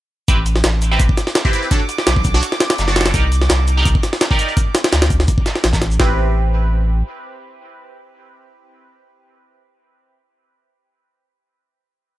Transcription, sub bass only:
0, 0, Header, 1, 2, 480
1, 0, Start_track
1, 0, Tempo, 357143
1, 380, Time_signature, 4, 2, 24, 8
1, 16370, End_track
2, 0, Start_track
2, 0, Title_t, "Sub bass"
2, 0, Program_c, 0, 38
2, 379, Note_on_c, 0, 33, 97
2, 842, Note_off_c, 0, 33, 0
2, 861, Note_on_c, 0, 33, 89
2, 1323, Note_off_c, 0, 33, 0
2, 1339, Note_on_c, 0, 33, 98
2, 1455, Note_off_c, 0, 33, 0
2, 2781, Note_on_c, 0, 35, 88
2, 3243, Note_off_c, 0, 35, 0
2, 3742, Note_on_c, 0, 30, 105
2, 4203, Note_off_c, 0, 30, 0
2, 4221, Note_on_c, 0, 36, 102
2, 4683, Note_off_c, 0, 36, 0
2, 4702, Note_on_c, 0, 36, 90
2, 5163, Note_off_c, 0, 36, 0
2, 5182, Note_on_c, 0, 36, 99
2, 5297, Note_off_c, 0, 36, 0
2, 6621, Note_on_c, 0, 38, 90
2, 7083, Note_off_c, 0, 38, 0
2, 7580, Note_on_c, 0, 33, 106
2, 8042, Note_off_c, 0, 33, 0
2, 8059, Note_on_c, 0, 33, 97
2, 9446, Note_off_c, 0, 33, 0
2, 16370, End_track
0, 0, End_of_file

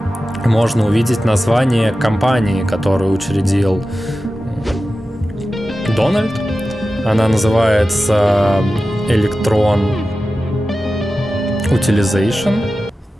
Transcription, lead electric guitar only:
0, 0, Header, 1, 2, 480
1, 0, Start_track
1, 0, Tempo, 645161
1, 36, Time_signature, 4, 2, 24, 8
1, 9593, End_track
2, 0, Start_track
2, 0, Title_t, "Lead electric guitar"
2, 0, Program_c, 0, 29
2, 4114, Note_on_c, 0, 70, 90
2, 4234, Note_on_c, 0, 72, 94
2, 4239, Note_off_c, 0, 70, 0
2, 4353, Note_off_c, 0, 72, 0
2, 4353, Note_on_c, 0, 74, 101
2, 4828, Note_off_c, 0, 74, 0
2, 4831, Note_on_c, 0, 72, 101
2, 5311, Note_on_c, 0, 70, 88
2, 5328, Note_off_c, 0, 72, 0
2, 5788, Note_off_c, 0, 70, 0
2, 5791, Note_on_c, 0, 68, 91
2, 6151, Note_on_c, 0, 65, 88
2, 6165, Note_off_c, 0, 68, 0
2, 6516, Note_on_c, 0, 68, 83
2, 6524, Note_off_c, 0, 65, 0
2, 7446, Note_off_c, 0, 68, 0
2, 7955, Note_on_c, 0, 75, 105
2, 8191, Note_off_c, 0, 75, 0
2, 8194, Note_on_c, 0, 74, 105
2, 8673, Note_off_c, 0, 74, 0
2, 8676, Note_on_c, 0, 72, 93
2, 9197, Note_off_c, 0, 72, 0
2, 9197, Note_on_c, 0, 70, 93
2, 9399, Note_off_c, 0, 70, 0
2, 9399, Note_on_c, 0, 70, 81
2, 9593, Note_off_c, 0, 70, 0
2, 9593, End_track
0, 0, End_of_file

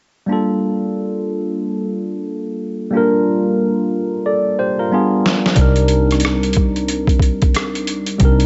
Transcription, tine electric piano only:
0, 0, Header, 1, 2, 480
1, 0, Start_track
1, 0, Key_signature, -2, "minor"
1, 0, Tempo, 659341
1, 210, Time_signature, 4, 2, 24, 8
1, 6155, End_track
2, 0, Start_track
2, 0, Title_t, "Tine electric piano"
2, 0, Program_c, 0, 4
2, 192, Note_on_c, 0, 55, 54
2, 204, Note_on_c, 0, 58, 48
2, 214, Note_on_c, 0, 62, 49
2, 227, Note_on_c, 0, 65, 49
2, 237, Note_on_c, 0, 69, 59
2, 328, Control_c, 0, 64, 127
2, 2092, Note_off_c, 0, 55, 0
2, 2098, Note_off_c, 0, 58, 0
2, 2103, Note_off_c, 0, 62, 0
2, 2109, Note_off_c, 0, 65, 0
2, 2114, Note_off_c, 0, 69, 0
2, 2116, Note_on_c, 0, 55, 58
2, 2129, Note_on_c, 0, 58, 50
2, 2138, Note_on_c, 0, 62, 52
2, 2150, Note_on_c, 0, 65, 50
2, 2162, Note_on_c, 0, 70, 62
2, 3081, Note_off_c, 0, 65, 0
2, 3087, Note_off_c, 0, 70, 0
2, 3101, Note_on_c, 0, 74, 51
2, 3105, Note_on_c, 0, 69, 41
2, 3324, Note_off_c, 0, 74, 0
2, 3326, Note_off_c, 0, 69, 0
2, 3342, Note_on_c, 0, 72, 60
2, 3346, Note_on_c, 0, 67, 50
2, 3476, Note_off_c, 0, 72, 0
2, 3478, Note_off_c, 0, 67, 0
2, 3489, Note_on_c, 0, 70, 53
2, 3495, Note_on_c, 0, 65, 50
2, 3534, Note_off_c, 0, 55, 0
2, 3541, Note_off_c, 0, 58, 0
2, 3545, Note_off_c, 0, 62, 0
2, 3577, Note_on_c, 0, 55, 58
2, 3581, Control_c, 0, 64, 0
2, 3583, Note_on_c, 0, 59, 54
2, 3584, Note_off_c, 0, 65, 0
2, 3586, Note_on_c, 0, 62, 51
2, 3592, Note_on_c, 0, 65, 51
2, 3599, Note_on_c, 0, 68, 63
2, 3708, Control_c, 0, 64, 127
2, 3711, Note_off_c, 0, 70, 0
2, 4032, Note_off_c, 0, 55, 0
2, 4041, Note_on_c, 0, 55, 55
2, 4052, Note_off_c, 0, 62, 0
2, 4053, Note_on_c, 0, 60, 48
2, 4056, Note_off_c, 0, 59, 0
2, 4060, Control_c, 0, 64, 0
2, 4060, Note_on_c, 0, 62, 50
2, 4061, Note_off_c, 0, 65, 0
2, 4064, Note_off_c, 0, 68, 0
2, 4074, Note_on_c, 0, 63, 49
2, 4086, Note_on_c, 0, 70, 60
2, 4173, Control_c, 0, 64, 127
2, 5937, Note_off_c, 0, 55, 0
2, 5943, Note_off_c, 0, 60, 0
2, 5946, Note_off_c, 0, 62, 0
2, 5953, Note_off_c, 0, 63, 0
2, 5957, Note_on_c, 0, 55, 58
2, 5959, Note_off_c, 0, 70, 0
2, 5968, Note_on_c, 0, 60, 50
2, 5979, Note_on_c, 0, 62, 54
2, 5991, Note_on_c, 0, 63, 49
2, 6004, Note_on_c, 0, 70, 61
2, 6155, Note_off_c, 0, 55, 0
2, 6155, Note_off_c, 0, 60, 0
2, 6155, Note_off_c, 0, 62, 0
2, 6155, Note_off_c, 0, 63, 0
2, 6155, Note_off_c, 0, 70, 0
2, 6155, End_track
0, 0, End_of_file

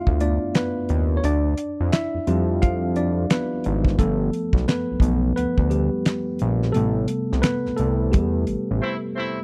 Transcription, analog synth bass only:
0, 0, Header, 1, 2, 480
1, 0, Start_track
1, 0, Tempo, 689655
1, 853, Time_signature, 4, 2, 24, 8
1, 6566, End_track
2, 0, Start_track
2, 0, Title_t, "Analog synth bass"
2, 0, Program_c, 0, 38
2, 56, Note_on_c, 0, 38, 83
2, 269, Note_off_c, 0, 38, 0
2, 626, Note_on_c, 0, 39, 96
2, 838, Note_off_c, 0, 39, 0
2, 862, Note_on_c, 0, 38, 101
2, 1076, Note_off_c, 0, 38, 0
2, 1256, Note_on_c, 0, 41, 80
2, 1332, Note_off_c, 0, 41, 0
2, 1493, Note_on_c, 0, 41, 49
2, 1527, Note_off_c, 0, 41, 0
2, 1582, Note_on_c, 0, 41, 84
2, 2270, Note_off_c, 0, 41, 0
2, 2548, Note_on_c, 0, 32, 95
2, 2759, Note_off_c, 0, 32, 0
2, 2783, Note_on_c, 0, 31, 106
2, 2997, Note_off_c, 0, 31, 0
2, 3161, Note_on_c, 0, 35, 81
2, 3243, Note_off_c, 0, 35, 0
2, 3420, Note_on_c, 0, 35, 48
2, 3451, Note_off_c, 0, 35, 0
2, 3485, Note_on_c, 0, 35, 89
2, 3707, Note_off_c, 0, 35, 0
2, 3751, Note_on_c, 0, 38, 49
2, 3807, Note_off_c, 0, 38, 0
2, 3889, Note_on_c, 0, 38, 86
2, 4105, Note_off_c, 0, 38, 0
2, 4467, Note_on_c, 0, 34, 98
2, 4679, Note_off_c, 0, 34, 0
2, 4707, Note_on_c, 0, 33, 102
2, 4919, Note_off_c, 0, 33, 0
2, 5099, Note_on_c, 0, 36, 85
2, 5173, Note_off_c, 0, 36, 0
2, 5338, Note_on_c, 0, 36, 45
2, 5370, Note_off_c, 0, 36, 0
2, 5425, Note_on_c, 0, 36, 97
2, 5675, Note_on_c, 0, 40, 93
2, 5685, Note_off_c, 0, 36, 0
2, 5883, Note_off_c, 0, 40, 0
2, 5904, Note_on_c, 0, 33, 49
2, 5962, Note_off_c, 0, 33, 0
2, 6062, Note_on_c, 0, 33, 84
2, 6134, Note_off_c, 0, 33, 0
2, 6566, End_track
0, 0, End_of_file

